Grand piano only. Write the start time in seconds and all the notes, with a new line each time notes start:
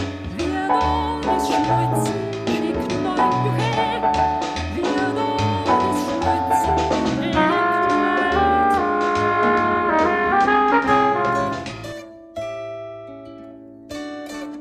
0.69 B4 F#5 G#5 B5
1.23 G#3 C#4 F#4 B4 A5
1.27 A4 E5 F#5
1.52 A4 E5 F#5 A5
1.69 A4 E5 F#5 A5
1.91 E3 A3 D#4 G#4
2.47 F3 A#3 D#4 G#4
2.75 F#3 B3 E4 A4
3.16 F#3 B3 E4 A4 B4 F#5 G#5 B5
3.72 G#5
3.77 A4 E5 F#5 A5
4.03 A4 E5 F#5 A5
4.17 A4 E5 F#5 A5
4.85 G#3 C#4 F#4 B4
5.67 F#3 B3 E4 A4 B4 F#5 G#5 B5
6.21 G#5
6.25 A4 F5 F#5 A5
6.50 A4 F5 F#5 A5
6.67 A4 F5 F#5 A5
6.91 A3 C4 D#4 F#4
8.16 G#3 C#4 G4 C5
9.42 F3 A#3 D#4 G#4
9.99 G3 C4 F4 A#4
11.24 G#3 C#4 G4 C5